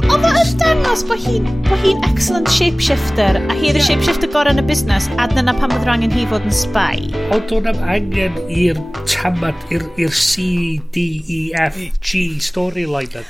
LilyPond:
<<
  \new Staff \with { instrumentName = "Clean electric guitar" } { \time 4/4 \key a \dorian \tempo 4 = 74 << { r1 | r2 r8 d''8 e''8 fis''8 | r1 | r1 | } \\ { <b d' fis' a'>8 r16 <b d' fis' b'>16 r4 <b d' fis' a'>16 r4 r16 <c' d' g' a'>8~ | <c' d' g' a'>8 r16 <c' d' g' c''>16 r4 <c' d' g' a'>16 r4 r16 <d' e' g' b'>8~ | <d' e' g' b'>8 r16 <d' e' g' b'>16 r4 <d' e' g' b'>16 r4 r16 <c' d' g' b'>8~ | <c' d' g' b'>8 r16 <c' d' g' b'>16 r4 <c' d' g' b'>16 r4. r16 | } >> }
  \new Staff \with { instrumentName = "FM electric piano" } { \time 4/4 \key a \dorian <a b d' fis'>8. <a b d' fis'>8. <a b d' fis'>8. <a b d' a'>16 r16 <a b d' fis'>16 <g a e'>4 | <a c' e' g'>8. <a c' e' g'>8. <a c' e' g'>8. <a c' e' a'>16 r16 <a c' e' g'>16 <d' e' a'>4 | <b d' e' a'>8. <b d' e' a'>8. <b d' e' a'>8. <b d' e' b'>16 r16 <b d' e' a'>16 <c' d' g' b'>4 | <c' d' g' b'>8. <c' d' g' b'>8. <c' d' g' b'>8. <c' d' g' c''>16 r16 <c' d' g' b'>16 <c' d' g' b'>4 | }
  \new Staff \with { instrumentName = "Fingered electric bass" } { \clef bass \time 4/4 \key a \dorian b,,8 b,,16 b,,16 r8 b,,4 d,16 r16 b,,8 d,8~ | d,8 d,16 d,16 r8 d,4 g,16 r16 d,8 g,,8~ | g,,8 g,,16 g,,16 r8 g,,4 b,,16 r16 g,,8 a,,8~ | a,,8 a,,16 a,,16 r8 a,,8. g,,16 e,16 r4 r16 | }
  \new DrumStaff \with { instrumentName = "Drums" } \drummode { \time 4/4 <hh bd>16 hh16 hh16 hh16 <hc hh>16 hh16 hh16 hh16 <hh bd>16 hh16 <hh bd>16 hh16 <hc hh>16 hh16 hh16 hh16 | <hh bd>16 hh16 hh16 hh16 <hc hh>16 hh16 <hh bd>16 hh16 <hh bd>16 hh16 <hh bd>16 hh16 <hc hh>16 hh16 <hh bd>16 hh16 | <hh bd>16 hh16 hh16 hh16 <hc hh>16 hh16 hh16 hh16 <hh bd>16 hh16 <hh bd>16 hh16 <hc hh>16 hh16 hh16 hh16 | <hh bd>16 hh16 hh16 hh16 <hc hh>16 <hc hh>16 <hh bd>16 hh16 <hh bd>16 hh16 <hh bd>16 hh16 <hc hh>16 hh16 <hh bd>16 hh16 | }
>>